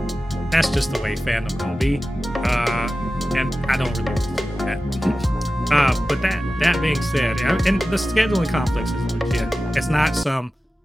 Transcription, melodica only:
0.00 1.12 G#4 medium
2.24 2.63 A#4 loud
2.67 3.48 C5 loud
3.52 3.72 G#4 loud
3.73 4.55 G#4 medium
5.02 5.24 A#4 medium
5.24 6.12 C5 loud
6.09 6.76 C#5 loud
6.74 6.94 C5 loud
6.95 7.77 C#5 loud
7.80 8.47 D#5 loud
8.45 8.67 G#4 loud
8.66 9.06 A#4 loud
9.31 10.23 F4 loud

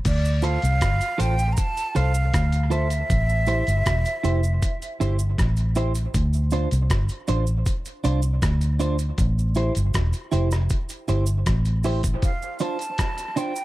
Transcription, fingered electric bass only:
0.06 0.57 D2 loud
0.64 0.80 C2 medium
0.82 0.99 G1 medium
1.20 1.54 A1 loud
1.97 2.30 C2 medium
2.34 3.02 D2 loud
3.10 3.61 A1 loud
3.68 3.84 G1 medium
3.87 4.04 E1 medium
4.25 4.58 F1 medium
5.01 5.34 G1 medium
5.39 6.06 A1 medium
6.15 6.66 D2 loud
6.72 6.88 C2 medium
6.91 7.08 G1 medium
7.29 7.63 A1 medium
8.05 8.39 C2 medium
8.43 9.10 D2 medium
9.19 9.70 A1 loud
9.76 9.93 G1 medium
9.95 10.12 E1 medium
10.33 10.67 F1 medium
11.09 11.43 G1 medium
11.47 12.15 A1 medium

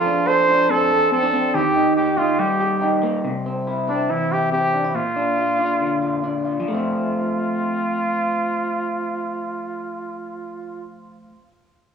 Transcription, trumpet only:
0.00 0.28 F4 medium
0.27 0.72 C5 loud
0.70 1.11 A4 loud
1.12 1.56 A4 loud
1.54 1.96 G4 loud
1.96 2.19 G4 medium
2.18 2.41 F4 medium
2.39 3.03 G4 medium
3.89 4.11 D4 medium
4.10 4.33 E4 medium
4.32 4.52 G4 loud
4.52 4.97 G4 loud
4.95 6.44 F4 loud
6.66 10.83 F4 medium

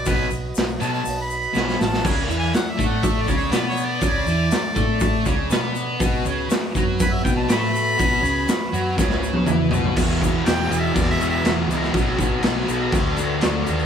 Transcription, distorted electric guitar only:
0.05 0.25 B2 medium
0.05 0.25 F#3 medium
0.05 0.26 B3 medium
0.80 0.99 B2 loud
0.80 1.00 F#3 loud
0.80 1.01 B3 loud
1.53 1.73 B2 loud
1.53 1.74 F#3 loud
1.53 1.75 B3 loud
2.04 2.28 C#3 medium
2.04 2.28 C#4 medium
2.28 2.52 E3 medium
2.28 2.53 E4 loud
2.54 muted distorted electric guitar stroke soft
2.77 3.26 A3 medium
2.77 3.27 A4 medium
3.26 3.51 C#3 medium
3.26 3.52 C#4 loud
3.50 4.00 B3 loud
3.50 4.01 B4 loud
4.00 4.25 C#3 medium
4.00 4.25 C#4 loud
4.27 4.51 E3 medium
4.27 4.51 E4 loud
4.52 muted distorted electric guitar stroke soft
4.75 5.24 A3 medium
4.75 5.25 A4 medium
5.25 5.50 C#3 loud
5.25 5.50 C#4 loud
5.50 5.99 B3 loud
5.50 6.00 B4 loud
5.99 6.24 B2 loud
5.99 6.25 B3 loud
6.25 6.49 C#3 loud
6.25 6.50 C#4 loud
6.50 muted distorted electric guitar stroke medium
6.75 7.24 F#3 loud
6.75 7.24 F#4 loud
7.24 7.48 B2 loud
7.24 7.48 B3 loud
7.47 7.97 A3 loud
7.47 7.97 A4 loud
7.97 8.22 B2 medium
7.97 8.22 B3 loud
8.22 8.46 C#3 loud
8.22 8.47 C#4 loud
8.48 muted distorted electric guitar stroke medium
8.72 8.96 F#3 medium
8.72 8.97 F#4 loud
8.97 9.46 C#3 loud
8.97 9.46 C#4 loud
9.46 9.69 E3 loud
9.46 9.70 E4 loud
9.69 9.94 B2 loud
9.69 9.95 B3 loud
9.94 10.42 E2 medium
9.94 10.22 B2 loud
9.99 10.18 E3 loud
10.19 10.44 B2 medium
10.19 10.46 E3 medium
10.44 10.70 E2 medium
10.44 10.69 B2 medium
10.44 10.66 E3 medium
10.67 10.94 B2 medium
10.67 10.95 E3 loud
10.72 10.92 E2 medium
10.93 11.42 E2 medium
10.93 11.20 B2 medium
10.93 11.17 E3 medium
11.18 11.44 B2 medium
11.18 11.46 E3 medium
11.43 11.92 E2 loud
11.43 11.70 B2 loud
11.43 11.67 E3 loud
11.68 11.91 B2 medium
11.68 11.92 E3 medium
11.92 12.40 B2 medium
11.92 12.19 F#3 loud
11.96 12.15 B3 loud
12.16 12.42 F#3 medium
12.16 12.44 B3 medium
12.41 12.68 B2 medium
12.41 12.67 F#3 medium
12.41 12.65 B3 medium
12.66 12.91 B2 medium
12.66 12.91 F#3 medium
12.66 12.90 B3 medium
12.91 13.39 D3 loud
12.91 13.18 A3 loud
12.91 13.15 D4 loud
13.16 13.41 A3 medium
13.16 13.43 D4 medium
13.40 13.85 D3 loud
13.40 13.69 A3 loud
13.40 13.65 D4 loud
13.66 13.85 A3 medium
13.66 13.85 D4 medium

